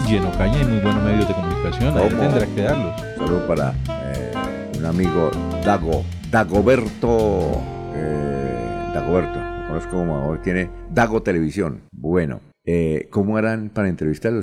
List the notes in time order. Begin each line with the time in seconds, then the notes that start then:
0.04 G1 E4, kick, hi-hat pedal, ride
0.15 G4
0.22 G3 A3 C4 F4, ride
0.26 F4
0.33 F1, kick, ride
0.37 E4
0.52 D4, snare
0.62 A1, kick, hi-hat pedal, ride
0.67 C#4
0.85 C4
0.91 C2 G3 A3 C4 E4, kick, ride
0.96 D4
1.11 F4
1.21 E2, kick, hi-hat pedal, ride
1.26 E4
1.43 G4
1.50 B1 G#4, kick, ride
1.69 F#4, kick
1.80 D2 E4, kick, hi-hat pedal, ride
1.99 C#4, ride
2.10 E2 D4, kick, ride
2.28 F#3 G#3 B3 D4, muted upright bass stroke, snare
2.39 G#2, kick, hi-hat pedal, ride
2.57 G3 A3 C4 G4, ride
2.68 A2, kick, ride
2.73 E4
2.98 A1, kick, hi-hat pedal, ride
3.02 A3
3.16 A3 A#3 C4 F4, muted upright bass stroke
3.27 G1 D4, kick, ride
3.45 muted upright bass stroke
3.56 C2, kick, snare, hi-hat pedal, ride
3.75 kick
3.85 D2 E4, kick, ride
4.14 E2, kick, hi-hat pedal, ride
4.19 A3
4.33 G#3 A#3 C4 D#4 E4, ride
4.44 F#2 C#4, kick, ride
4.73 A#2, kick, hi-hat pedal, ride
4.83 snare
4.92 snare, ride
5.03 A2 G4, kick, ride
5.32 E2 G3 A3 C4 E4, kick, hi-hat pedal, ride
5.51 E4, ride
5.62 G2 F4, kick, ride
5.81 kick
5.92 F2, kick, hi-hat pedal, ride
6.12 ride
6.23 D2, kick, ride
6.54 E2 A3 C4 E4 F#4, kick, hi-hat pedal, ride
6.74 ride
6.86 F#2, kick, snare, ride
7.07 kick
7.19 D#2, kick, hi-hat pedal, ride
7.40 F2 A3 C4 E4 G4, snare, ride
7.48 F3
7.53 F1 A3 F4, kick, crash
7.60 F4
7.66 G4
7.75 cymbal swell
7.88 C5
7.96 E5
8.04 G5
8.13 C6
8.23 E6
8.34 G6
8.46 C7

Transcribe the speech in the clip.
Y en Ocaña hay muy buenos medios de comunicación, allá tendrá que darlos. Saludo para eh, un amigo Dago, Dagoberto, eh, Dagoberto, lo conozco como ahora tiene Dago Televisión. Bueno, eh, ¿cómo harán para entrevistarlo?